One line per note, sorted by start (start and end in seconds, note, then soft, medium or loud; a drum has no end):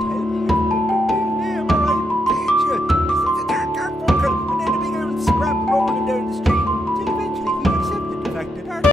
0.00 4.07 D2 medium
0.00 4.07 A2 medium
0.00 0.45 C6 medium
0.10 frame drum soft
0.29 frame drum soft
0.49 0.70 B5 medium
0.49 frame drum medium
0.68 0.91 A5 medium
0.68 frame drum soft
0.89 1.08 G5 medium
0.89 frame drum soft
1.09 1.71 A5 medium
1.09 frame drum medium
1.30 frame drum soft
1.49 frame drum soft
1.69 1.88 D6 medium
1.69 frame drum medium
1.88 2.09 C6 medium
1.88 frame drum soft
2.09 2.28 B5 medium
2.09 frame drum soft
2.26 2.46 C6 medium
2.26 frame drum medium
2.48 2.86 D6 medium
2.48 frame drum soft
2.70 frame drum soft
2.89 3.10 E6 medium
2.89 frame drum medium
3.09 3.30 D6 medium
3.27 3.48 C6 medium
3.49 4.10 A5 medium
3.49 frame drum medium
3.89 frame drum soft
4.08 8.82 D2 medium
4.08 8.82 A2 medium
4.08 4.27 D6 loud
4.08 frame drum loud
4.27 4.48 C6 medium
4.27 frame drum soft
4.48 4.67 B5 medium
4.48 frame drum soft
4.67 5.23 C6 medium
4.67 frame drum medium
4.88 frame drum soft
5.08 frame drum soft
5.27 5.46 B5 medium
5.27 frame drum medium
5.47 5.68 A5 medium
5.47 frame drum soft
5.68 5.81 G5 medium
5.68 frame drum soft
5.80 5.87 B5 medium
5.88 6.43 A5 medium
5.88 frame drum medium
6.07 frame drum soft
6.27 frame drum soft
6.46 6.58 D6 medium
6.46 frame drum medium
6.66 6.85 C6 medium
6.66 frame drum soft
6.87 6.96 B5 medium
6.87 frame drum soft
7.07 7.47 A5 medium
7.07 frame drum medium
7.27 frame drum soft
7.46 7.55 C6 medium
7.46 frame drum soft
7.65 8.41 D6 medium
7.65 frame drum medium
8.05 frame drum soft
8.25 frame drum medium
8.45 frame drum soft
8.84 8.91 D2 medium
8.84 8.91 A2 medium
8.84 8.91 D5 medium
8.84 8.91 D6 loud
8.84 frame drum medium